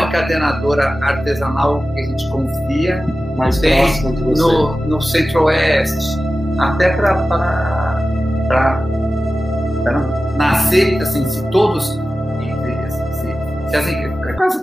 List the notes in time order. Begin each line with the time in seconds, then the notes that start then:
Already playing: D2 A2 D4 G4 C5 E5
3.44 E5, impact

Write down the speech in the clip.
encadenadora artesanal que a gente confia mais tem próximo de você no, no Centro-Oeste, até para nascer, assim, se todos assim, se, se assim, é quase